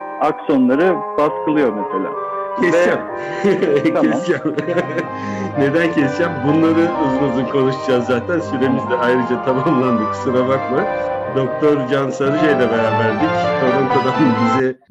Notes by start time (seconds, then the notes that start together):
Already playing: G3 D#4 C5 G5
0.23 B3 D4 B4
0.47 G3
0.71 G#3 G#4 C5
0.84 G5
0.95 G#5
1.18 F3 G#4 C5 A#5
1.54 G#5
1.66 D3 G#4 D5
1.79 A#5
1.90 C5 C6
2.13 G3 G4 B4 D6
2.50 B5
2.60 G#3 D#4 C5
2.74 D#5
2.86 F5
3.09 G3 F4 B4 G5
3.46 D5
3.58 C3 D#4 G4 C5
4.07 F3
4.33 D#3
4.58 C2 C3 D#3 C4 D#4 C5 D#5
4.69 F3 D5 F5
4.81 G3 D#5 G5
5.06 G#1 G#2 G#3 C4 D#4 C5 D#5 G#5
5.42 G3 D#5 G5
5.53 F1 F2 D3 F3 D4 A#4 D5 F5
5.76 D3 A#4 D5
6.00 G1 G2 G3 D4 B4 D5 G5
6.24 B3
6.47 G#1 G#2 D#3 G#3 C4 D#4 C5 D#5 G#5
6.70 C4 G#5 C6
6.93 D2 F3 A#3 F4 D5 G5 A#5
7.17 G#3 F5 G#5
7.41 G1 G2 D#3 G3 D#4 G4 C5 D#5 G5
7.90 G1 G2 D3 D4 B4 D5
8.15 C5
8.38 G#1 G#2 D#3 C4 G4 C5
8.50 G3 D#5 G5
8.63 G#3 F5 G#5
8.86 F1 F2 G#3 A#3 F4 C5 F5 G5 A#5
9.22 G#3 F5 G#5
9.34 D2 D5
9.46 A#3 G5 A#5
9.58 C4 G#5 C6
9.81 G1 G2 G3 D4 B4 D5 B5 D6
10.16 B3 G5 B5
10.27 G#1 G#2 D#3 C4 C5
10.40 D#3 C5 D#5
10.52 F3 D5 F5
10.74 G1 G2 F3 G3 D4 B4 D5 G5
11.12 D3 B4 D5
11.25 C2 C3 D#3 D#4 G4 C5 D#5
11.75 D#3
11.99 F3
12.24 C3 E5
12.36 F2 F3 F4 F5
12.48 G2 G3 G4 G5
12.72 A2 A3 A4 D5 A5
13.08 G2 G3 G4 G5
13.19 F2 F3 F4 C5 F5
13.43 D2 D3 D4 D5
13.66 G2 G3 G4 B4 G5
13.89 B2 B3 B4 B5
14.12 A1 E3 A3 C4 A4 A5 E6
14.24 A3 B3 C5 B5
14.36 C4 A4 C6
14.48 A3 C5